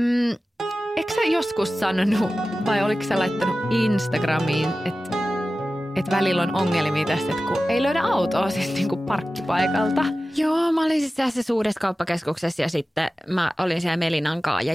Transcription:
0.60 1.10 G#4 medium
1.10 2.14 A4 medium
1.58 2.59 F#2 soft
2.10 2.92 F#3 soft
2.10 2.92 G#3 soft
2.10 2.93 A3 soft
2.10 2.20 F#4 medium
2.24 2.29 F#4 soft
2.30 2.36 F#4 soft
2.38 2.43 F#4 soft
2.45 2.51 F#4 soft
2.52 2.58 F#4 soft
2.62 3.60 C#3 soft
2.62 3.16 G#4 medium
3.11 3.52 F#3 soft
3.11 3.52 G#3 soft
3.11 3.52 A3 soft
3.16 3.40 A4 medium
3.41 4.10 B4 medium
3.62 4.58 B2 medium
4.11 4.90 F#3 soft
4.11 4.90 B3 soft
4.11 4.90 D4 soft
4.16 4.22 G#4 medium
4.39 4.45 A4 medium
4.47 4.51 G#4 medium
4.53 4.64 A4 medium
4.62 5.56 F#2 medium
4.62 5.08 F#4 medium
5.09 5.49 F#3 soft
5.09 5.49 B3 soft
5.09 5.50 D4 soft
5.09 6.05 G#4 medium
5.58 6.53 C#3 soft
6.07 6.85 G#3 soft
6.07 6.85 C#4 soft
6.07 6.59 F#4 medium
6.07 6.85 F5 soft
6.55 7.50 G#2 soft
6.55 6.64 G#4 medium
6.67 6.71 A4 medium
6.72 7.03 G#4 medium
7.03 7.43 G#3 soft
7.03 7.43 C#4 soft
7.03 7.43 F4 soft
7.03 7.29 A4 medium
7.31 7.55 B4 medium
7.53 8.52 F#2 soft
7.53 9.04 C#5 medium
8.03 8.86 A3 soft
8.03 8.86 C#4 soft
8.03 8.86 F#4 soft
8.55 9.55 C#3 soft
9.06 9.48 A3 soft
9.06 9.48 C#4 soft
9.06 9.48 F#4 soft
9.57 10.05 F#2 soft
9.57 10.05 C#3 soft
9.57 10.05 F#3 soft
9.57 10.06 C#4 soft
9.57 10.06 A4 soft
9.57 10.06 C#5 soft
9.57 10.06 F#5 medium

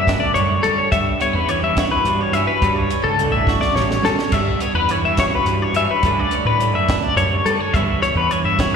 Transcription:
0.00 0.16 F#2 medium
0.00 0.36 G2 medium
0.00 0.93 D3 medium
0.00 0.95 A3 medium
0.00 0.66 C#4 soft
0.00 0.20 E5 medium
0.07 0.94 D4 medium
0.07 kick medium
0.07 snare loud
0.07 closed hi-hat medium
0.20 0.34 D5 medium
0.34 0.58 F#2 medium
0.34 0.91 G2 medium
0.34 0.63 C#5 medium
0.34 closed hi-hat medium
0.63 0.76 G3 medium
0.63 0.95 C#4 medium
0.63 0.78 A4 medium
0.63 closed hi-hat medium
0.78 0.91 C#5 medium
0.92 1.14 G2 medium
0.92 2.05 G2 medium
0.92 1.20 E5 medium
0.92 kick loud
0.92 closed hi-hat loud
1.20 1.33 B3 medium
1.20 1.35 C#5 medium
1.20 closed hi-hat medium
1.33 1.46 E2 medium
1.33 2.33 C#4 medium
1.33 1.49 B4 medium
1.48 3.19 E3 medium
1.48 1.63 C#5 medium
1.48 closed hi-hat medium
1.63 1.96 G2 medium
1.63 1.78 E5 medium
1.77 2.60 F#4 medium
1.77 1.91 C#5 medium
1.77 kick medium
1.77 snare loud
1.77 closed hi-hat medium
1.91 2.21 B4 medium
2.05 2.28 G2 loud
2.05 2.62 G2 medium
2.05 closed hi-hat medium
2.21 2.33 C#5 medium
2.33 2.45 G2 medium
2.33 2.67 C#4 medium
2.33 2.47 E5 medium
2.33 closed hi-hat medium
2.47 2.76 B4 medium
2.62 2.85 G2 loud
2.62 3.76 G2 medium
2.62 kick loud
2.62 closed hi-hat medium
2.76 3.05 C#5 medium
2.90 4.05 C#4 medium
2.90 closed hi-hat medium
3.04 3.32 C#2 medium
3.04 3.33 A4 medium
3.19 4.33 D3 medium
3.19 closed hi-hat medium
3.32 3.55 A1 medium
3.32 3.61 E5 medium
3.47 4.30 F#4 medium
3.47 kick medium
3.47 snare medium
3.61 3.75 D5 medium
3.61 snare medium
3.75 3.98 A1 medium
3.75 4.31 G2 medium
3.75 4.04 C#5 medium
3.75 snare medium
3.91 snare medium
4.03 4.15 G3 medium
4.03 4.35 C#4 soft
4.03 4.19 A4 medium
4.03 snare medium
4.18 4.32 C#5 medium
4.18 snare medium
4.32 4.55 G2 medium
4.32 5.46 G2 medium
4.32 4.61 E5 medium
4.32 kick loud
4.32 closed hi-hat medium
4.32 crash medium
4.60 4.75 B3 medium
4.60 4.75 C#5 medium
4.60 closed hi-hat medium
4.74 4.86 E2 medium
4.74 5.75 C#4 soft
4.74 4.91 B4 medium
4.89 6.00 E3 medium
4.89 5.05 C#5 medium
4.89 closed hi-hat medium
5.04 5.37 G2 medium
5.04 5.19 E5 medium
5.17 6.01 F#4 medium
5.17 5.33 C#5 medium
5.17 kick medium
5.17 snare loud
5.17 closed hi-hat loud
5.35 5.62 B4 medium
5.45 5.68 G2 medium
5.45 6.03 G2 medium
5.45 closed hi-hat medium
5.62 5.76 C#5 medium
5.73 5.85 G2 medium
5.73 6.07 C#4 medium
5.73 5.90 E5 medium
5.73 closed hi-hat medium
5.91 6.19 B4 medium
6.03 6.26 G2 medium
6.03 7.17 G2 medium
6.03 6.61 D3 medium
6.03 7.77 A3 medium
6.03 kick loud
6.03 closed hi-hat medium
6.07 6.34 C#4 medium
6.07 6.89 D4 medium
6.19 6.46 D5 medium
6.31 7.47 C#4 medium
6.31 closed hi-hat medium
6.45 6.74 A2 medium
6.45 6.75 B4 medium
6.60 7.75 D3 medium
6.60 closed hi-hat medium
6.74 6.96 F#2 medium
6.74 7.03 E5 medium
6.89 7.75 D4 medium
6.89 kick medium
6.89 snare loud
6.89 closed hi-hat medium
7.03 7.17 D5 medium
7.16 7.39 F#2 medium
7.16 7.75 G2 medium
7.16 7.45 C#5 medium
7.16 closed hi-hat medium
7.45 7.57 G3 medium
7.45 7.60 B3 medium
7.45 7.60 A4 medium
7.45 closed hi-hat medium
7.59 7.74 C#4 soft
7.59 7.74 C#5 medium
7.74 7.96 G2 medium
7.74 8.76 G2 medium
7.74 8.32 E3 medium
7.74 8.76 B3 medium
7.74 8.02 E5 medium
7.74 kick loud
7.74 closed hi-hat medium
7.78 8.04 C#4 medium
7.78 8.60 E4 medium
8.03 8.76 C#4 medium
8.03 8.16 C#5 medium
8.03 closed hi-hat medium
8.15 8.27 E2 medium
8.15 8.31 B4 medium
8.31 8.76 E3 medium
8.31 8.45 C#5 medium
8.31 closed hi-hat medium
8.44 8.76 G2 medium
8.44 8.60 E5 medium
8.59 8.76 F#4 medium
8.59 8.73 C#5 medium
8.59 kick medium
8.59 snare loud
8.59 closed hi-hat medium

